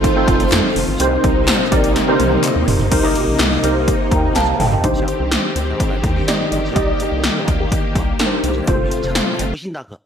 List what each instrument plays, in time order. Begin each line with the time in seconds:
Already playing: string machine D#3 A3 F4, tine electric piano C4 D#4 F4 A4 C5
0.04 kick, closed hi-hat
0.16 tine electric piano C4 D#4 F4 A4 C5
0.28 analog synth bass F1, kick, closed hi-hat
0.40 closed hi-hat
0.52 analog synth bass F2, snare, clap, closed hi-hat, tambourine
0.76 analog synth bass F1, open hi-hat
0.88 analog synth bass G1
1.00 analog synth bass C2, string machine C3 A#3 D#4, tine electric piano C4 D#4 G4 A#4 C5, closed hi-hat
1.24 analog synth bass C2, kick, closed hi-hat
1.48 snare, clap, closed hi-hat, tambourine
1.72 analog synth bass A#1, tine electric piano C4 D#4 G4 A#4 D5, kick, closed hi-hat
1.84 closed hi-hat
1.96 snare, closed hi-hat
2.07 tine electric piano C4 D#4 G4 A#4 C5
2.20 analog synth bass C2, closed hi-hat, high tom
2.32 high tom
2.44 clap, closed hi-hat
2.56 analog synth bass D#2
2.67 analog synth bass F1, floor tom, open hi-hat
2.79 analog synth bass G1, floor tom
2.91 analog synth bass C2, string machine C3 A#3 D#4, tine electric piano D#4 G4 A#4 C5, kick, closed hi-hat, crash
3.03 tine electric piano D#4 G4 A#4 D#5
3.15 closed hi-hat
3.27 analog synth bass A#1
3.39 analog synth bass C2, snare, clap, closed hi-hat
3.63 analog synth bass C2, tine electric piano D#4 G4 A#4 C5, closed hi-hat
3.88 kick, closed hi-hat
4.11 analog synth bass D#2, tine electric piano G5 A#5, kick, closed hi-hat
4.36 analog synth bass C2, tine electric piano F5 A5, snare, clap, closed hi-hat
4.59 analog synth bass G1, tine electric piano D#5 G5, mid tom, open hi-hat
4.72 floor tom
4.83 analog synth bass C2, string machine D#3 C4 G4, tine electric piano D4 D#4 G4 C5, kick, closed hi-hat
5.08 closed hi-hat
5.20 analog synth bass C2
5.32 snare, closed hi-hat
5.56 analog synth bass D2, closed hi-hat
5.80 kick, closed hi-hat
6.03 analog synth bass D#2, kick, closed hi-hat
6.27 tine electric piano D#4 G4 D5 D#5, snare, closed hi-hat
6.52 analog synth bass G1, closed hi-hat
6.75 analog synth bass C2, string machine A#3, tine electric piano D#4 G4 D5 D#5, kick, closed hi-hat
7.00 closed hi-hat
7.12 analog synth bass C2
7.24 snare, closed hi-hat
7.48 analog synth bass D2, kick, closed hi-hat
7.72 kick, closed hi-hat
7.95 analog synth bass C2, kick, closed hi-hat
8.19 tine electric piano D4 D#4 G4 A#4, snare, closed hi-hat
8.26 tine electric piano C5
8.43 analog synth bass C2, closed hi-hat
8.67 analog synth bass F1, string machine C3 A3 F4, tine electric piano C4 F4 A4 C5, kick, closed hi-hat
8.91 closed hi-hat
9.03 analog synth bass F1
9.15 snare, closed hi-hat
9.39 analog synth bass G1, closed hi-hat